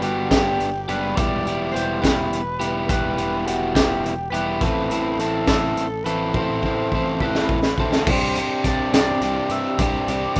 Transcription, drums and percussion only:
0.02 closed hi-hat
0.31 kick, snare, closed hi-hat
0.60 closed hi-hat
0.89 closed hi-hat
1.17 kick, closed hi-hat
1.47 closed hi-hat
1.76 closed hi-hat
2.04 kick, snare, closed hi-hat
2.33 closed hi-hat
2.61 closed hi-hat
2.89 kick, closed hi-hat
3.18 closed hi-hat
3.47 closed hi-hat
3.75 kick, snare, closed hi-hat
4.06 closed hi-hat
4.34 closed hi-hat
4.61 kick, closed hi-hat
4.91 closed hi-hat
5.19 closed hi-hat
5.47 kick, snare, closed hi-hat
5.77 closed hi-hat
6.06 closed hi-hat
6.34 kick
6.63 kick
6.92 kick
7.20 kick
7.35 snare
7.49 kick
7.62 snare
7.78 kick
7.92 snare
8.07 kick, crash
8.35 closed hi-hat
8.64 kick, closed hi-hat
8.94 snare, closed hi-hat
9.22 closed hi-hat
9.50 closed hi-hat
9.79 kick, closed hi-hat
10.08 closed hi-hat
10.36 kick, closed hi-hat

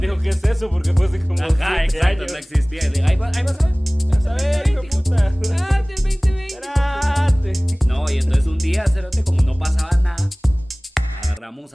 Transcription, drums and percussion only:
0.31 cabasa
0.44 kick, cabasa
0.84 cabasa
0.97 kick, cabasa
1.37 cabasa
1.49 kick, cabasa
1.89 cabasa
2.02 kick, cabasa
2.28 open hi-hat
2.42 cabasa
2.55 kick, cabasa
2.81 open hi-hat
2.95 cabasa
3.07 kick, cabasa
3.34 open hi-hat
3.47 cabasa
3.60 kick, cabasa
3.86 open hi-hat
4.00 cabasa
4.13 kick, cabasa
4.39 open hi-hat
4.53 cabasa
4.65 kick, cabasa
4.92 open hi-hat
5.05 cabasa
5.18 kick, cabasa
5.44 open hi-hat
5.58 cabasa
5.70 kick, cabasa
5.97 open hi-hat
6.10 cabasa
6.23 kick, cabasa
6.49 open hi-hat
6.63 cabasa
6.76 kick, cabasa
7.02 open hi-hat
7.16 cabasa
7.28 kick, cabasa
7.55 open hi-hat
7.68 cabasa
7.81 kick, cabasa
8.07 open hi-hat
8.21 cabasa
8.34 kick, cabasa
8.60 open hi-hat
8.74 cabasa
8.86 kick, cabasa
9.13 open hi-hat
9.26 cabasa
9.39 kick, cabasa
9.65 open hi-hat
9.79 cabasa
9.91 kick, cabasa
10.18 open hi-hat
10.31 cabasa
10.44 kick, cabasa
10.70 open hi-hat
10.84 cabasa
10.97 finger snap, kick, cabasa
11.23 open hi-hat

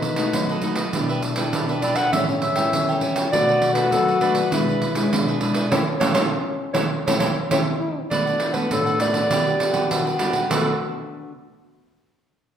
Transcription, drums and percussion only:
0.02 pandeiro
0.16 pandeiro
0.33 pandeiro
0.49 pandeiro
0.62 pandeiro
0.76 pandeiro
0.93 pandeiro
1.10 pandeiro
1.22 pandeiro
1.36 pandeiro
1.53 pandeiro
1.69 pandeiro
1.82 pandeiro
1.96 pandeiro
2.13 pandeiro
2.29 pandeiro
2.42 pandeiro
2.56 pandeiro
2.73 pandeiro
2.89 pandeiro
3.01 pandeiro
3.16 pandeiro
3.33 pandeiro
3.49 pandeiro
3.62 pandeiro
3.75 pandeiro
3.92 pandeiro
4.08 pandeiro
4.21 pandeiro
4.35 pandeiro
4.52 pandeiro
4.69 pandeiro
4.82 pandeiro
4.95 pandeiro
5.13 pandeiro
5.28 pandeiro
5.41 pandeiro
5.54 pandeiro
5.72 pandeiro
6.01 pandeiro
6.15 pandeiro
6.75 pandeiro
7.08 pandeiro
7.20 pandeiro
7.51 pandeiro
8.11 pandeiro
8.27 pandeiro
8.40 pandeiro
8.54 pandeiro
8.71 pandeiro
8.87 pandeiro
9.00 pandeiro
9.14 pandeiro
9.31 pandeiro
9.47 pandeiro
9.60 pandeiro
9.74 pandeiro
9.91 pandeiro
10.07 pandeiro
10.19 pandeiro
10.33 pandeiro
10.51 pandeiro

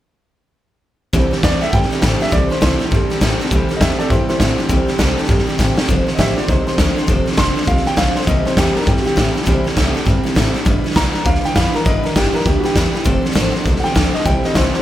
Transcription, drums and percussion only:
1.13 kick, snare
1.32 snare
1.43 kick, snare, hi-hat pedal
1.62 snare
1.73 kick, snare
1.83 snare
1.92 snare
2.02 kick, snare, hi-hat pedal
2.21 snare
2.27 snare
2.32 kick, snare
2.51 snare
2.62 kick, snare, hi-hat pedal
2.81 snare
2.92 kick, snare
3.10 snare
3.21 kick, snare, hi-hat pedal
3.40 snare
3.46 snare
3.51 kick, snare
3.70 snare
3.81 kick, snare, hi-hat pedal
4.00 snare
4.10 kick, snare
4.29 snare
4.40 kick, snare, hi-hat pedal
4.58 snare
4.69 kick, snare
4.88 snare
4.99 kick, snare, hi-hat pedal
5.18 snare
5.24 snare
5.29 kick, snare
5.38 snare
5.48 snare
5.59 kick, snare, hi-hat pedal
5.78 snare
5.89 kick, snare
6.07 snare
6.19 kick, snare, hi-hat pedal
6.37 snare
6.49 kick, snare
6.67 snare
6.78 kick, snare, hi-hat pedal
6.97 snare
7.08 kick, snare
7.27 snare
7.32 snare
7.38 kick, snare, hi-hat pedal
7.57 snare
7.62 snare
7.67 kick, snare
7.77 snare
7.86 snare
7.97 kick, snare, hi-hat pedal
8.15 snare
8.22 snare
8.27 kick, snare
8.46 snare
8.57 kick, snare, hi-hat pedal
8.76 snare
8.82 snare
8.87 kick, snare
8.97 snare
9.06 snare
9.17 kick, snare, hi-hat pedal
9.37 snare
9.42 snare
9.47 kick, snare
9.66 snare
9.77 kick, snare, hi-hat pedal
9.96 snare
10.07 kick, snare
10.25 snare
10.36 kick, snare, hi-hat pedal
10.55 snare
10.66 kick, snare
10.85 snare
10.91 snare
10.96 kick, snare, hi-hat pedal
11.14 snare
11.25 kick, snare
11.35 snare
11.44 snare
11.56 kick, snare, hi-hat pedal
11.75 snare
11.86 kick, snare
12.05 snare
12.16 kick, snare, hi-hat pedal
12.35 snare
12.41 snare
12.46 kick, snare
12.65 snare
12.76 kick, snare, hi-hat pedal
12.95 snare
13.06 kick, snare
13.25 snare
13.30 snare
13.36 kick, snare, hi-hat pedal
13.55 snare
13.66 kick, snare
13.76 snare
13.85 snare
13.96 kick, snare, hi-hat pedal
14.15 snare
14.20 snare
14.26 kick, snare
14.44 snare
14.55 kick, snare, hi-hat pedal
14.74 snare

